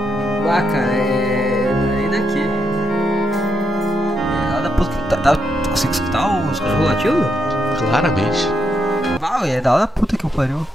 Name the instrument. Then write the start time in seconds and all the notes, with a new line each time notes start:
pipe organ
Already playing: G#3 C4 D#5
0.00 C#3
0.41 D#3 A#4
0.82 C#3 C5
1.24 C3
1.64 C#2 C#3 G#3 F4 C#5
2.05 F3
2.48 D#3
2.89 F3 A#4
3.30 G3 G#4
3.72 F3
4.15 D#2 D#3 C#4 D#4 D#5
4.58 A#2
4.99 G2
5.41 D#2 C5
5.80 F2 C#5
6.20 G2
6.59 G#1 G#2 C4 D#4 D#5
7.00 C3
7.40 C#3
7.80 D#3 C5
8.19 F3 G#4
8.60 G3
9.02 F2 F3 C4 F4 G#5